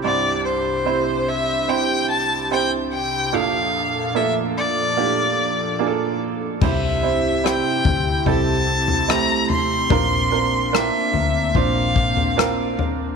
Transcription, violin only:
\new Staff \with { instrumentName = "Violin" } { \time 4/4 \key c \mixolydian \tempo 4 = 73 d''8 c''4 e''8 g''8 a''8 g''8 g''8 | f''4 e''8 d''2 r8 | e''4 g''4 a''4 bes''8 c'''8~ | c'''4 e''4 f''4. r8 | }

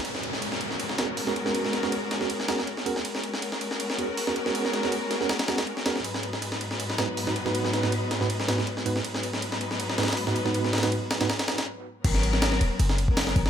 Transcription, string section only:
\new Staff \with { instrumentName = "String section" } { \time 4/4 \key gis \minor \tempo 4 = 160 <gis b cis' fis' ais'>1~ | <gis b cis' fis' ais'>1 | <gis b cis' fis' ais'>1~ | <gis b cis' fis' ais'>1 |
<gis, fis b dis' b'>1~ | <gis, fis b dis' b'>1 | <gis, fis b dis' b'>1~ | <gis, fis b dis' b'>2. r4 |
<fis b cis' ais'>2~ <fis b cis' ais'>8 r16 <fis b cis' ais'>4~ <fis b cis' ais'>16 | }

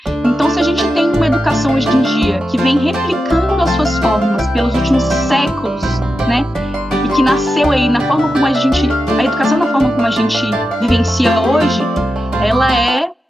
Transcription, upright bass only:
\new Staff \with { instrumentName = "Upright bass" } { \clef bass \time 3/4 \key d \dorian \tempo 4 = 166 d,2. | a,,2. | f,2. | c,2. |
c,2. | g,,4 b,,4 a,,4 | g,,2. | d,2. |
d,2. | a,,2. | f,2. | c,2. | }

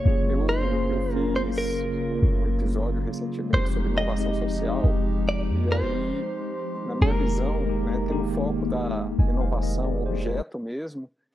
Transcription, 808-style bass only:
\new Staff \with { instrumentName = "808-style bass" } { \clef bass \time 4/4 \key f \minor \tempo 4 = 69 ges,,2~ ges,,8 ges,,4 r8 | f,,4. f,,8. f,16. f,,16. r4 | f,,2~ f,,8 f,,4. | }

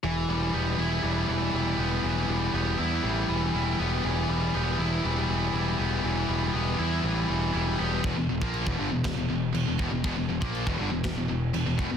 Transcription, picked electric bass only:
\new Staff \with { instrumentName = "Picked electric bass" } { \clef bass \time 4/4 \key e \minor \tempo 4 = 120 e,,8 e,,8 e,,8 e,,8 e,,8 e,,8 e,,8 e,,8 | e,,8 e,,8 e,,8 e,8 a,,8 e,,8 e,,8 e,,8 | e,,8 e,,8 e,,8 e,,8 e,,8 e,,8 e,,8 e,,8 | e,,8 e,,8 e,,8 e,8 a,,8 e,,8 e,,8 e,,8 |
e,,16 e,,16 e,,16 ais,,8 e,,16 g,,16 e,,16 e,,16 e,,16 e,,8 e,,16 e,,16 e,,16 e,,16 | e,,16 e,,16 e,,16 ais,,8 e,,16 g,,16 e,,16 e,,16 e,,16 e,,8 e,,16 e,,16 e,,16 e,,16 | }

